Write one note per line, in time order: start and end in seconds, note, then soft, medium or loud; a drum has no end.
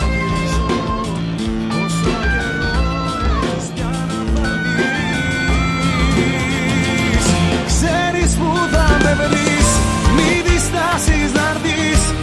0.00 0.85 A1 loud
0.00 2.74 A2 medium
0.00 0.36 E3 medium
0.00 0.70 A3 medium
0.00 1.37 C4 medium
0.00 1.04 E4 medium
0.00 1.01 C5 medium
0.00 kick loud
0.00 closed hi-hat medium
0.35 1.72 E3 medium
0.35 closed hi-hat medium
0.52 kick medium
0.52 closed hi-hat medium
0.52 high conga medium
0.69 2.05 A3 medium
0.69 snare loud
0.69 closed hi-hat medium
1.04 1.33 A1 medium
1.04 3.76 E4 medium
1.04 closed hi-hat medium
1.04 high conga medium
1.04 low conga medium
1.37 1.81 A2 medium
1.37 2.39 C4 medium
1.37 closed hi-hat medium
1.56 high conga medium
1.71 3.08 E3 medium
1.71 2.05 D5 medium
1.71 closed hi-hat medium
1.71 high conga medium
1.89 2.04 A1 medium
1.89 closed hi-hat medium
2.05 3.42 A3 medium
2.05 2.24 E5 medium
2.05 snare loud
2.05 closed hi-hat medium
2.22 2.38 A1 medium
2.22 2.39 G5 loud
2.22 kick medium
2.39 2.69 F#1 medium
2.39 4.09 C4 medium
2.39 2.76 F#5 medium
2.39 snare soft
2.39 closed hi-hat medium
2.39 high conga medium
2.74 3.59 A1 loud
2.74 5.47 A2 medium
2.74 3.40 E5 medium
2.74 kick loud
2.74 closed hi-hat medium
3.08 4.43 E3 medium
3.08 closed hi-hat medium
3.25 kick medium
3.25 high conga medium
3.25 low conga medium
3.42 4.78 A3 medium
3.42 snare loud
3.42 closed hi-hat medium
3.76 4.06 A1 medium
3.76 6.50 E4 medium
3.76 closed hi-hat medium
3.76 high conga medium
3.76 low conga medium
3.93 closed hi-hat medium
4.10 4.54 A2 medium
4.10 5.12 C4 medium
4.10 closed hi-hat medium
4.28 kick medium
4.28 high conga medium
4.44 5.81 E3 medium
4.44 4.77 F#5 medium
4.44 closed hi-hat medium
4.44 high conga medium
4.63 4.77 A1 medium
4.77 6.15 A3 medium
4.77 4.95 G5 medium
4.77 snare loud
4.77 closed hi-hat medium
4.95 5.11 A1 medium
4.95 5.12 A5 loud
5.13 5.42 F#1 loud
5.13 6.84 C4 medium
5.13 5.49 F#5 medium
5.13 closed hi-hat medium
5.13 high conga medium
5.13 low conga medium
5.31 closed hi-hat medium
5.47 6.32 A1 loud
5.47 8.22 A2 medium
5.47 5.98 E5 medium
5.47 kick loud
5.47 closed hi-hat medium
5.82 7.19 E3 medium
5.82 closed hi-hat medium
5.98 6.14 D5 medium
5.98 kick medium
5.98 closed hi-hat medium
5.98 high conga medium
6.16 7.53 A3 medium
6.16 snare loud
6.16 closed hi-hat medium
6.50 6.79 A1 medium
6.50 9.24 E4 medium
6.50 closed hi-hat medium
6.50 high conga medium
6.50 low conga medium
6.84 7.28 A2 medium
6.84 7.88 C4 medium
6.84 closed hi-hat medium
7.02 high conga medium
7.18 8.57 E3 medium
7.18 closed hi-hat medium
7.18 high conga medium
7.35 7.50 A1 medium
7.35 closed hi-hat medium
7.52 8.90 A3 medium
7.52 snare loud
7.52 closed hi-hat medium
7.70 7.84 A1 medium
7.70 kick medium
7.87 8.15 F#1 loud
7.87 9.59 C4 medium
7.87 snare soft
7.87 closed hi-hat medium
7.87 high conga medium
7.87 low conga medium
8.21 9.06 A1 loud
8.21 10.33 A2 medium
8.21 kick loud
8.21 closed hi-hat medium
8.56 9.92 E3 medium
8.56 8.90 F#5 medium
8.56 closed hi-hat medium
8.73 kick medium
8.73 high conga medium
8.90 10.26 A3 medium
8.90 9.06 G5 loud
8.90 snare loud
8.90 closed hi-hat medium
9.07 9.25 F#5 loud
9.23 9.53 A1 medium
9.23 10.33 E4 medium
9.23 9.60 E5 medium
9.23 closed hi-hat medium
9.23 high conga medium
9.23 low conga medium
9.41 closed hi-hat medium
9.57 10.01 A2 loud
9.57 10.33 C4 medium
9.57 10.23 C5 medium
9.57 closed hi-hat medium
9.75 kick medium
9.75 high conga medium
9.92 10.33 E3 medium
9.92 closed hi-hat medium
9.92 high conga medium
10.10 10.24 A1 medium
10.25 10.33 A3 medium
10.25 snare loud
10.25 closed hi-hat medium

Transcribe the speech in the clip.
γυρίσω Όσο καιρό έχεις πια να φανείς Ξέρεις που θα με βρεις Μη διστάσεις να έρθεις